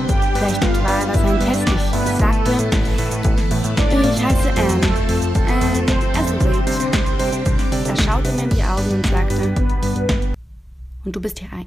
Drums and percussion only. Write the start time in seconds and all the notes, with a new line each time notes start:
0.09 kick, closed hi-hat, cabasa
0.22 closed hi-hat, cabasa
0.35 open hi-hat
0.49 closed hi-hat, cabasa
0.62 kick, snare, closed hi-hat, cabasa
0.75 closed hi-hat, cabasa
0.88 open hi-hat
1.01 closed hi-hat, cabasa
1.14 kick, closed hi-hat, cabasa
1.27 closed hi-hat, cabasa
1.41 open hi-hat
1.54 closed hi-hat, cabasa
1.67 kick, snare, closed hi-hat, cabasa
1.80 closed hi-hat, cabasa
1.93 open hi-hat
2.06 closed hi-hat, cabasa
2.19 kick, closed hi-hat, cabasa
2.33 closed hi-hat, cabasa
2.46 open hi-hat
2.59 closed hi-hat, cabasa
2.72 kick, snare, closed hi-hat, cabasa
2.85 closed hi-hat, cabasa
2.98 open hi-hat
3.11 closed hi-hat, cabasa
3.25 kick, closed hi-hat, cabasa
3.38 snare, open hi-hat, cabasa
3.51 open hi-hat
3.64 closed hi-hat, cabasa
3.77 kick, snare, closed hi-hat, cabasa
3.90 closed hi-hat, cabasa
4.04 open hi-hat
4.17 closed hi-hat, cabasa
4.30 kick, closed hi-hat, cabasa
4.43 closed hi-hat, cabasa
4.56 open hi-hat
4.69 closed hi-hat, cabasa
4.83 kick, snare, closed hi-hat, cabasa
4.96 closed hi-hat, cabasa
5.09 open hi-hat
5.22 closed hi-hat, cabasa
5.35 kick, closed hi-hat, cabasa
5.48 closed hi-hat, cabasa
5.61 open hi-hat
5.75 closed hi-hat, cabasa
5.88 kick, snare, closed hi-hat, cabasa
6.01 closed hi-hat, cabasa
6.14 open hi-hat
6.27 closed hi-hat, cabasa
6.41 kick, closed hi-hat, cabasa
6.54 closed hi-hat, cabasa
6.67 open hi-hat
6.80 closed hi-hat, cabasa
6.93 kick, snare, closed hi-hat, cabasa
7.06 closed hi-hat, cabasa
7.20 open hi-hat
7.33 closed hi-hat, cabasa
7.46 kick, closed hi-hat, cabasa
7.59 snare, open hi-hat, cabasa
7.72 open hi-hat
7.85 closed hi-hat, cabasa
7.98 kick, snare, closed hi-hat, cabasa
8.12 closed hi-hat, cabasa
8.25 open hi-hat
8.38 closed hi-hat, cabasa
8.51 kick, closed hi-hat, crash
8.64 closed hi-hat
8.77 open hi-hat
8.91 closed hi-hat
9.04 kick, snare, closed hi-hat
9.17 closed hi-hat
9.30 open hi-hat
9.43 closed hi-hat
9.56 kick, closed hi-hat
9.70 closed hi-hat
9.83 open hi-hat
9.96 closed hi-hat
10.09 kick, snare, closed hi-hat
10.22 closed hi-hat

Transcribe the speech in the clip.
Vielleicht war das ein Test. Ich, ich sagte, ich heiße Anne. Anne Ethelwait. Er schaute mir in die Augen und sagte, und du bist hier,